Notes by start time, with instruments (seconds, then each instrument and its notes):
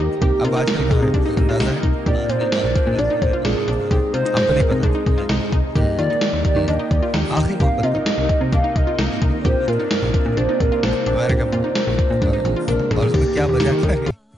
Already playing: analog synth pad D#3 A#3 G4, fm electric piano A#3 D#4 A#4, soft synth lead G4
0.00 synth arpeggio sound D#4
0.22 fm bass C2, analog synth pad C3 D#4, fm electric piano C4 D#4 G4 A#4, synth arpeggio sound G4, soft synth lead G4, kick, closed hi-hat
0.45 fm bass C3, synth arpeggio sound F4, soft synth lead A#4, closed hi-hat
0.56 synth arpeggio sound D#4
0.68 snare, closed hi-hat
0.79 fm bass C2
0.91 soft synth lead G#4, kick, closed hi-hat
1.02 fm bass C3
1.14 fm bass C2, synth arpeggio sound D4, soft synth lead G4, kick, closed hi-hat
1.26 synth arpeggio sound D#4
1.37 fm bass C2, kick, closed hi-hat
1.49 synth arpeggio sound F4
1.60 fm bass C2, synth arpeggio sound D#4, snare, closed hi-hat
1.83 fm bass C2, synth arpeggio sound D#4, kick, closed hi-hat
2.06 fm bass A#1, analog synth pad C3 D4, fm electric piano C4 D4 F4 A#4, synth arpeggio sound G4, soft synth lead D5, kick, closed hi-hat
2.29 fm bass A#2, synth arpeggio sound F4, soft synth lead C5, closed hi-hat
2.41 synth arpeggio sound D#4
2.52 snare, closed hi-hat
2.64 fm bass A#1
2.75 soft synth lead C5, kick, closed hi-hat
2.87 fm bass A#2
2.98 fm bass A#1, synth arpeggio sound D4, soft synth lead D5, closed hi-hat
3.10 synth arpeggio sound D#4
3.22 fm bass A#1, soft synth lead C5, kick, closed hi-hat
3.33 synth arpeggio sound F4
3.45 fm bass A#1, fm electric piano C4 D4 F4 A#4, synth arpeggio sound D4, soft synth lead G#4, snare, closed hi-hat
3.68 fm bass A#1, synth arpeggio sound D4, closed hi-hat
3.91 fm bass C2, analog synth pad G#3 D#4, fm electric piano C4 D#4 G#4 C5, synth arpeggio sound G4, soft synth lead G#4, kick, closed hi-hat
4.14 fm bass C3, synth arpeggio sound F4, soft synth lead C5, closed hi-hat
4.26 synth arpeggio sound D#4
4.37 snare, closed hi-hat
4.49 fm bass C2
4.60 soft synth lead A#4, kick, closed hi-hat
4.72 fm bass C3
4.83 fm bass C2, synth arpeggio sound D4, soft synth lead G#4, kick, closed hi-hat
4.95 synth arpeggio sound D#4
5.06 fm bass C2, kick, closed hi-hat
5.18 synth arpeggio sound F4
5.29 fm bass C2, synth arpeggio sound D#4, snare, closed hi-hat
5.52 fm bass C2, synth arpeggio sound D#4, kick, closed hi-hat
5.76 fm bass D#2, analog synth pad D#3 A#3 G4, fm electric piano A#3 D#4 G4 A#4, synth arpeggio sound G4, soft synth lead D#5, kick, closed hi-hat
5.99 fm bass D#3, synth arpeggio sound F4, soft synth lead D5, closed hi-hat
6.10 synth arpeggio sound D#4
6.21 snare, closed hi-hat
6.33 fm bass D#2
6.45 soft synth lead D5, kick, closed hi-hat
6.56 fm bass D#3
6.68 fm bass D#2, synth arpeggio sound D4, soft synth lead D#5, closed hi-hat
6.79 synth arpeggio sound D#4
6.91 fm bass D#2, soft synth lead D5, kick, closed hi-hat
7.03 synth arpeggio sound F4
7.14 fm bass D#2, synth arpeggio sound D#4, snare, closed hi-hat
7.37 fm bass D#2, synth arpeggio sound D#4, closed hi-hat
7.60 fm bass C2, analog synth pad C3 D#4, fm electric piano C4 D#4 G4 A#4, synth arpeggio sound G4, soft synth lead F5, kick, closed hi-hat
7.83 fm bass C3, synth arpeggio sound F4, soft synth lead D#5, closed hi-hat
7.95 synth arpeggio sound D#4
8.06 snare, closed hi-hat
8.18 fm bass C2
8.29 soft synth lead D#5, kick, closed hi-hat
8.41 fm bass C3
8.52 fm bass C2, synth arpeggio sound D4, soft synth lead F5, kick, closed hi-hat
8.64 synth arpeggio sound D#4
8.76 fm bass C2, soft synth lead D#5, kick, closed hi-hat
8.87 synth arpeggio sound F4
8.99 fm bass C2, synth arpeggio sound D#4, snare, closed hi-hat
9.22 fm bass C2, synth arpeggio sound D#4, kick, closed hi-hat
9.45 fm bass A#1, analog synth pad C3 D4, fm electric piano C4 D4 F4 A#4, synth arpeggio sound G4, soft synth lead C5, kick, closed hi-hat
9.68 fm bass A#2, synth arpeggio sound F4, soft synth lead A#4, closed hi-hat
9.80 synth arpeggio sound D#4
9.91 snare, closed hi-hat
10.03 fm bass A#1
10.14 soft synth lead A#4, kick, closed hi-hat
10.26 fm bass A#2
10.37 fm bass A#1, synth arpeggio sound D4, soft synth lead C5, closed hi-hat
10.49 synth arpeggio sound D#4
10.60 fm bass A#1, soft synth lead A#4, kick, closed hi-hat
10.72 synth arpeggio sound F4
10.83 fm bass A#1, synth arpeggio sound D4, soft synth lead C5, snare, closed hi-hat
11.06 fm bass A#1, synth arpeggio sound D4, closed hi-hat
11.29 fm bass A#1, fm electric piano C4 D4 F4 A#4, synth arpeggio sound G4, soft synth lead C5, kick, closed hi-hat
11.52 fm bass A#2, synth arpeggio sound F4, closed hi-hat
11.64 synth arpeggio sound D#4
11.75 snare, closed hi-hat
11.87 fm bass A#1
11.99 kick, closed hi-hat
12.10 fm bass A#2
12.22 fm bass A#1, synth arpeggio sound D4, kick, closed hi-hat, high tom
12.33 synth arpeggio sound D#4
12.45 fm bass A#1, fm electric piano C4 D4 F4 G#4, closed hi-hat, mid tom
12.56 synth arpeggio sound F4
12.68 fm bass A#1, synth arpeggio sound D4, soft synth lead A#4, closed hi-hat, mid tom
12.80 mid tom
12.91 fm bass A#1, synth arpeggio sound D4, soft synth lead G#4, closed hi-hat, floor tom
13.03 floor tom
13.14 fm bass D#2, analog synth pad D#3 A#3 G4, fm electric piano A#3 D#4 G4 A#4, synth arpeggio sound G4, soft synth lead G4, kick, closed hi-hat, crash
13.37 fm bass D#2, synth arpeggio sound D4, closed hi-hat
13.49 fm bass D#2, soft synth lead G4
13.60 fm bass D#2, synth arpeggio sound D#4, snare, closed hi-hat
13.72 fm bass D#3
13.83 fm bass D#2, synth arpeggio sound D#4, soft synth lead A#4, kick, closed hi-hat
14.06 fm bass D#2, synth arpeggio sound F4, soft synth lead G4, closed hi-hat